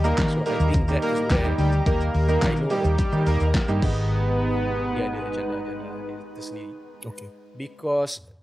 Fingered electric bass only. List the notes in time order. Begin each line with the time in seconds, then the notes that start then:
Already playing: D#2
0.18 D#3
0.60 D#2
0.74 D#2
1.30 D#2
1.58 D2
1.86 D#2
2.14 D#2
2.42 D#3
2.84 D#2
3.12 D#3
3.26 D#2
3.40 D#2
3.54 muted fingered electric bass stroke
3.69 G2
3.83 G#1